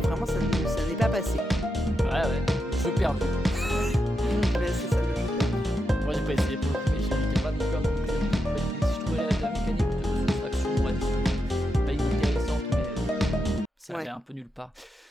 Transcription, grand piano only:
\new Staff \with { instrumentName = "Grand piano" } { \time 4/4 \key ees \major \tempo 4 = 123 bes'16 r16 bes'8 r16 d''8 r16 d''8 r16 ees''16 r16 f''8 r16 | bes'16 r16 bes'16 r16 bes'8 r16 bes'8 r16 bes'8. r16 aes'16 r16 | aes'16 r16 aes'8 r16 c''8 r16 bes'8 r16 aes'16 r16 g'8 r16 | c''16 r16 c''16 r16 c''8 r16 c''8 r16 c''8. r16 bes'16 r16 |
bes'16 r16 bes'8 r16 d''8 r16 d''8 r16 ees''16 r16 f''8 r16 | aes'16 r16 aes'16 r16 aes'8 r16 aes'8 r16 aes'8. r16 g'16 r16 | g'16 r16 g'8 r16 bes'8 r16 d''8 r16 ees''16 r16 ees''8 r16 | }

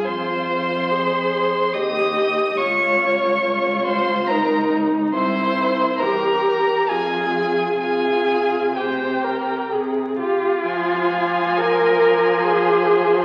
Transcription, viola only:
\new Staff \with { instrumentName = "Viola" } { \time 3/4 \key f \minor \tempo 4 = 70 f'4 aes'4 g'4 | f'4 f'4 ees'4 | e'4 g'4 f'4 | f'4 c''8 bes'8 aes'8 g'8 |
f2. | }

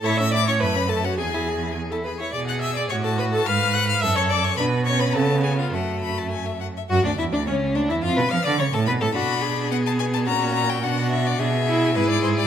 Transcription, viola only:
\new Staff \with { instrumentName = "Viola" } { \time 2/4 \key e \mixolydian \tempo 4 = 107 cis''16 e''16 d''16 cis''16 b'8 a'16 fis'16 | gis'4 r16 a'16 b'16 cis''16 | \key fis \minor d''16 fis''16 e''16 d''16 cis''16 a'16 b'16 a'16 | f''8 fis''16 f''16 e''16 cis''16 d''16 cis''16 |
b'8 cis''16 b'16 a'8 gis'16 eis'16 | fis'4. r8 | fis'16 d'16 e'16 d'16 cis'8 d'16 e'16 | f'16 b'16 f''16 d''16 cis''16 a'16 b'16 a'16 |
d'4 b4 | cis'4 d'4 | \key e \phrygian d'8 e'8 e'4 | }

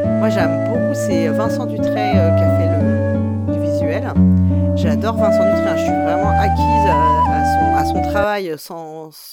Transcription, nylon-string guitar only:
\new Staff \with { instrumentName = "Nylon-string guitar" } { \time 6/8 \key a \mixolydian \tempo 4. = 58 a,8 cis'8 a8 cis'8 d'8 cis'8 | g,8 cis'8 a8 cis'8 d'8 cis'8 | fis,8 d'8 a8 d'8 e'8 d'8 | e,8 d'8 b8 d'8 e'8 d'8 | }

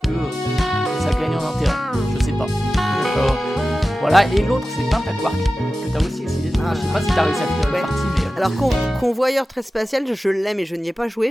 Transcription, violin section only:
\new Staff \with { instrumentName = "Violin section" } { \time 4/4 \key b \major \tempo 4 = 111 <fis' fis''>2. r8 <gis' gis''>8~ | <gis' gis''>2.~ <gis' gis''>16. r32 <dis' dis''>32 <e' e''>32 <fis' fis''>32 <gis' gis''>32 | <ais' ais''>2.~ <ais' ais''>8 r8 | <gis' gis''>2.~ <gis' gis''>8 r8 |
<dis' cis'' fis''>8 r2. r8 | }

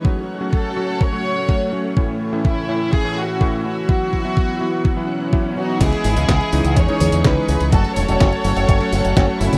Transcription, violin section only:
\new Staff \with { instrumentName = "Violin section" } { \time 4/4 \key cis \minor \tempo 4 = 125 r4 a'4 cis''2 | r4 e'4 gis'8 fis'4 fis'8~ | fis'2. r8 <dis' fis'>8 | <e' gis'>2 <gis' cis''>4 <gis' b'>4 |
<fis' a'>8 <a' cis''>2. <cis' e'>8 | }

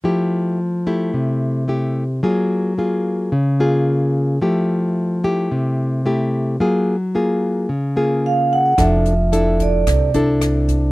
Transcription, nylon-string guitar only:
\new Staff \with { instrumentName = "Nylon-string guitar" } { \time 4/4 \key f \major \tempo 4 = 110 << { <a e' g'>4 r8 <a e' g'>4. <a e' g'>8 r8 | <bes f' aes'>4 <bes f' aes'>4 r8 <bes f' aes'>4. | <a e' g'>4. <a e' g'>4. <a e' g'>4 | <bes f' aes'>8 r8 <bes f' aes'>4 r8 <bes f' aes'>4. |
<d' e' a'>8 r8 <d' e' a'>4. <d' e' a'>4. | } \\ { f2 c2 | ges2 des2 | f2 c2 | ges2 des2 |
f2 c2 | } >> }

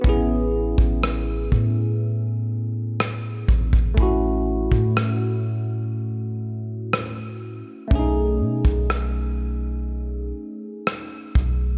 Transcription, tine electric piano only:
\new Staff \with { instrumentName = "Tine electric piano" } { \time 4/4 \key a \lydian \tempo 4 = 61 <b cis' e' gis'>1 | <a cis' e' fis'>1 | <a cis' d' dis' gis'>1 | }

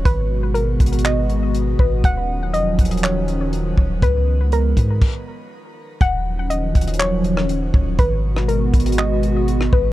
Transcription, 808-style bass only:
\new Staff \with { instrumentName = "808-style bass" } { \clef bass \time 4/4 \key ees \minor \tempo 4 = 121 aes,,4. aes,,2 aes,,8 | ees,,4 f,,16 ees,,16 ees,,2 ees,,8 | des,4. aes,8 r2 | ees,,4. ees,,2 ees,,8 |
aes,,4. aes,,2 aes,,8 | }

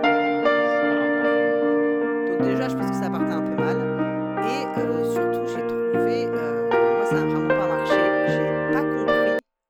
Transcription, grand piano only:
<<
  \new Staff \with { instrumentName = "Grand piano" } { \time 6/8 \key bes \major \tempo 4. = 51 << { f''8 d''4 d''4 r8 | r2. | r2 r8 bes'8~ | bes'8 c''8 d''4. d''8 | } \\ { bes'4. r4. | r2. | r2 r8 g'8~ | g'4 g'4. r8 | } >> }
  \new Staff \with { instrumentName = "Grand piano" } { \time 6/8 \key bes \major d8 bes8 d8 bes8 d8 bes8 | c8 g8 ees'8 bes'8 ees'8 g'8 | bes8 f'8 bes8 f'8 bes8 f'8 | ees8 bes8 ees8 bes8 ees8 bes8 | }
>>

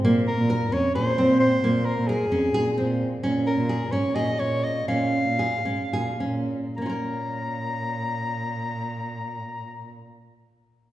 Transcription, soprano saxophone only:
\new Staff \with { instrumentName = "Soprano saxophone" } { \time 7/8 \key bes \minor \tempo 4 = 122 r8 bes'4 des''8 c''4 c''8~ | c''8 bes'8 aes'2 r8 | r8 bes'4 des''8 ees''8 des''8 ees''8 | f''2. r8 |
bes''2.~ bes''8~ | bes''2.~ bes''8 | }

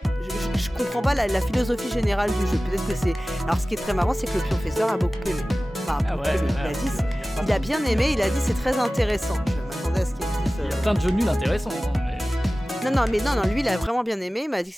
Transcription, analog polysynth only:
\new Staff \with { instrumentName = "Analog polysynth" } { \time 4/4 \key e \major \tempo 4 = 121 r8 <fis e' b'>4 <fis e' cis''>8 r8 <fis e' b'>8 r8 <fis e' b'>8 | r8 <fis e' b'>4 <fis e' cis''>8 r8 <fis e' b'>8 r8 <fis e' b'>8 | r8 <fis e' a'>4 <fis e' b'>8 r8 <fis e' a'>8 r8 <fis e' a'>8 | r8 <fis e' a'>4 <fis e' b'>8 r8 <fis e' a'>8 r8 <fis e' a'>8 |
r8 <e cis' b'>4 <e cis' cis''>8 r8 <e cis' b'>8 r8 <e cis' b'>8 | r8 <e cis' b'>4 <e cis' cis''>8 r8 <e cis' b'>8 r8 <e cis' b'>8 | r8 <fis e' b'>4 <fis e' cis''>8 r8 <fis e' b'>8 r8 <fis e' b'>8 | }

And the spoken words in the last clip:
je, je, comprends pas la, la, philosophie générale du jeu. Peut-être que c'est. Alors, ce qui est très marrant, c'est que le pionfesseur a beaucoup aimé. Enfin, ah il a dit, il a, bien aimé, il a dit c'est très intéressant. Je m'attendais à ce qu'il me dise. Il y a plein de jeux nuls intéressants, hein, mais. Euh. Non, non, mais non, non, lui, il a vraiment bien aimé, il m'a dit que